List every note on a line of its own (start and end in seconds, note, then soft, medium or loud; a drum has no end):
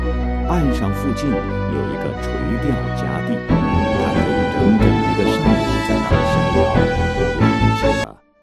0.00 0.85 B1 soft
0.00 0.84 B2 soft
0.00 0.10 B3 soft
0.00 0.23 D#4 soft
0.00 0.10 D#4 soft
0.00 0.23 F#4 soft
0.00 0.09 F#4 soft
0.00 1.53 B4 soft
0.00 0.25 D#5 soft
0.00 0.23 F#5 soft
0.22 0.45 B3 soft
0.22 0.44 D#4 soft
0.22 0.44 D#5 soft
0.22 0.44 F#5 soft
0.44 0.64 D#4 soft
0.44 0.64 F#4 soft
0.44 0.66 E5 soft
0.44 0.64 F#5 soft
0.64 0.87 B3 soft
0.64 0.73 B3 medium
0.64 0.87 D#4 soft
0.64 0.73 D#4 medium
0.64 0.73 F#4 soft
0.64 0.85 D#5 medium
0.64 0.87 D#5 soft
0.85 2.13 G1 medium
0.85 2.14 G2 medium
0.85 1.07 D4 soft
0.85 1.06 G4 soft
0.85 1.08 B4 medium
0.85 1.51 D5 medium
1.08 1.30 B3 soft
1.08 1.30 B4 soft
1.08 1.30 D5 medium
1.27 1.37 B3 medium
1.27 1.51 D4 soft
1.27 1.38 D4 medium
1.27 1.51 G4 soft
1.27 1.37 G4 medium
1.27 1.50 B4 medium
1.49 1.73 B3 medium
1.49 2.16 B4 medium
1.49 1.72 B4 medium
1.49 1.72 D5 soft
1.49 1.74 D5 medium
1.71 1.93 D4 soft
1.71 1.93 G4 soft
1.71 1.95 A4 medium
1.71 1.92 B4 soft
1.91 2.01 B3 medium
1.91 2.16 B3 soft
1.91 2.02 D4 medium
1.91 2.02 G4 medium
1.91 2.15 B4 soft
1.91 2.16 B4 soft
1.91 2.15 D5 soft
2.13 3.27 B1 soft
2.13 3.27 B2 soft
2.13 2.36 D#4 soft
2.13 2.81 B4 soft
2.13 2.35 F#5 soft
2.17 2.37 F#4 soft
2.17 3.26 D#5 soft
2.36 2.60 B3 soft
2.36 2.61 D#4 soft
2.36 2.60 D#5 soft
2.59 2.68 B3 soft
2.59 2.82 D#4 soft
2.59 2.69 D#4 soft
2.59 2.68 F#4 soft
2.59 2.80 F#4 soft
2.59 2.82 F#5 soft
2.80 3.05 B3 soft
2.80 3.04 D#4 soft
2.80 3.02 F#4 medium
2.80 3.27 F#4 medium
2.80 3.52 F#4 medium
2.80 3.04 D#5 soft
3.03 3.26 D#4 soft
3.03 3.25 F#4 soft
3.03 3.26 F#5 soft
3.27 3.35 B3 soft
3.27 3.48 B3 soft
3.27 3.35 D#4 soft
3.27 3.50 D#4 soft
3.27 3.36 F#4 soft
3.27 3.50 D#5 soft
3.49 3.58 E1 medium
3.49 3.58 E2 medium
3.49 3.70 B3 loud
3.49 3.70 E4 medium
3.49 4.14 C#5 medium
3.49 4.14 C#5 loud
3.49 4.15 C#5 loud
3.49 4.76 G5 medium
3.49 4.12 A5 loud
3.49 tam-tam medium
3.71 3.79 E1 medium
3.71 3.80 E1 medium
3.71 3.80 E2 medium
3.71 3.79 G3 medium
3.71 3.80 B3 medium
3.94 4.02 E1 medium
3.94 4.03 E1 medium
3.94 4.02 E2 medium
3.94 4.02 B3 medium
3.94 4.02 G4 medium
4.15 4.25 E1 loud
4.15 4.24 E1 medium
4.15 4.23 E2 medium
4.15 4.35 B3 medium
4.15 4.36 E4 medium
4.15 4.80 B4 loud
4.15 4.79 B4 medium
4.15 4.81 B4 medium
4.15 4.80 G5 medium
4.36 4.46 E1 medium
4.36 4.46 E2 medium
4.36 4.45 G3 medium
4.36 4.44 B3 medium
4.59 4.67 E1 medium
4.59 4.68 E1 medium
4.59 4.67 E2 medium
4.59 4.67 B3 medium
4.59 4.68 B3 medium
4.59 4.67 G4 medium
4.80 4.88 A1 medium
4.80 4.90 A1 medium
4.80 4.88 A2 medium
4.80 5.00 C#4 medium
4.80 5.00 E4 loud
4.80 5.46 A4 loud
4.80 5.44 A4 medium
4.80 5.44 A4 loud
4.80 5.02 F#5 medium
4.80 6.11 A5 medium
5.02 5.10 A1 medium
5.02 5.11 A1 medium
5.02 5.10 A2 medium
5.02 5.11 A3 medium
5.02 5.11 C#4 medium
5.02 5.09 E5 medium
5.23 5.32 A1 medium
5.23 5.33 A1 medium
5.23 5.31 A2 medium
5.23 5.33 C#4 medium
5.23 5.32 C#4 medium
5.23 5.32 E4 medium
5.23 5.31 F#5 medium
5.45 5.54 A1 loud
5.45 5.53 A1 medium
5.45 5.53 A2 loud
5.45 5.66 C#4 medium
5.45 5.94 E4 loud
5.45 6.09 E4 loud
5.45 5.65 E4 medium
5.45 6.10 E4 medium
5.45 5.53 G5 medium
5.66 5.75 A1 medium
5.66 5.77 A1 medium
5.66 5.74 A2 medium
5.66 5.76 A3 medium
5.66 5.76 C#4 medium
5.66 5.89 A5 medium
5.89 5.98 A1 medium
5.89 5.99 A1 medium
5.89 5.97 A2 medium
5.89 5.97 C#4 medium
5.89 5.98 C#4 medium
5.89 5.97 E4 medium
5.89 6.12 B5 medium
6.11 6.19 E1 medium
6.11 6.21 E1 medium
6.11 6.19 E2 medium
6.11 6.72 E2 loud
6.11 6.31 B3 loud
6.11 6.32 E4 loud
6.11 6.76 C#5 loud
6.11 6.75 C#5 medium
6.11 6.76 C#5 loud
6.11 7.37 G5 medium
6.11 6.74 A5 medium
6.32 6.41 E1 medium
6.32 6.42 E1 medium
6.32 6.41 E2 medium
6.32 6.40 G3 medium
6.32 6.41 B3 medium
6.54 6.62 E1 medium
6.54 6.63 E1 medium
6.54 6.63 E2 medium
6.54 6.61 B3 medium
6.54 6.63 B3 medium
6.54 6.61 G4 medium
6.75 6.83 E1 medium
6.75 6.84 E1 loud
6.75 6.84 E2 loud
6.75 6.95 B3 medium
6.75 6.95 E4 medium
6.75 7.39 B4 loud
6.75 7.38 B4 medium
6.75 7.40 B4 loud
6.75 6.96 G5 medium
6.95 7.03 E1 medium
6.95 7.06 E1 medium
6.95 7.05 E2 medium
6.95 7.05 G3 medium
6.95 7.05 B3 medium
6.95 7.01 F#5 medium
7.17 7.25 E1 medium
7.17 7.27 E1 medium
7.17 7.26 E2 medium
7.17 7.25 B3 medium
7.17 7.27 B3 medium
7.17 7.25 G4 medium
7.17 7.23 G5 medium
7.39 7.47 A1 medium
7.39 7.48 A1 medium
7.39 7.48 A2 medium
7.39 7.60 C#4 loud
7.39 7.60 E4 loud
7.39 7.82 A4 loud
7.39 7.85 A4 loud
7.39 7.82 A4 medium
7.39 8.02 A5 loud
7.39 8.04 A5 medium
7.60 7.68 A1 medium
7.60 7.69 A1 medium
7.60 7.70 A2 medium
7.60 7.70 A3 medium
7.60 7.70 C#4 medium
7.81 7.89 A1 medium
7.81 7.92 A1 medium
7.81 7.91 A2 medium
7.81 7.90 C#4 loud
7.81 7.91 C#4 medium
7.81 7.89 A4 medium
7.81 7.91 C#5 medium
7.81 8.04 C#5 loud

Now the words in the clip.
岸上附近有一个垂钓夹地。他可以整整一个上午在那儿逍遥，忘记了